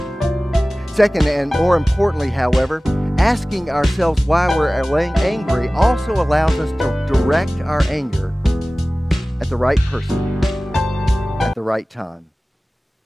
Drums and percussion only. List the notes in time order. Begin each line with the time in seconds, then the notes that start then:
0.22 closed hi-hat, floor tom
0.54 kick, closed hi-hat
0.70 closed hi-hat
0.88 closed hi-hat
1.20 kick, snare, closed hi-hat
1.54 closed hi-hat
1.87 kick, closed hi-hat
2.20 closed hi-hat
2.53 kick, snare, closed hi-hat
2.86 closed hi-hat, floor tom
3.18 kick, closed hi-hat
3.34 closed hi-hat
3.51 closed hi-hat
3.84 kick, snare, closed hi-hat
4.01 closed hi-hat
4.17 kick, closed hi-hat
4.50 closed hi-hat
4.83 closed hi-hat
5.16 kick, snare, closed hi-hat
5.49 closed hi-hat, floor tom
5.82 kick, closed hi-hat
5.98 closed hi-hat
6.16 closed hi-hat
6.48 kick, snare, closed hi-hat
6.81 closed hi-hat
7.14 kick, closed hi-hat
7.31 snare
7.47 closed hi-hat
7.80 kick, snare, closed hi-hat
8.13 closed hi-hat, floor tom
8.45 kick, closed hi-hat
8.61 closed hi-hat
8.78 closed hi-hat
9.11 kick, snare, closed hi-hat
9.43 closed hi-hat
9.77 kick, crash
10.10 closed hi-hat
10.43 kick, snare, closed hi-hat
10.75 closed hi-hat, floor tom
11.07 kick, closed hi-hat
11.41 closed hi-hat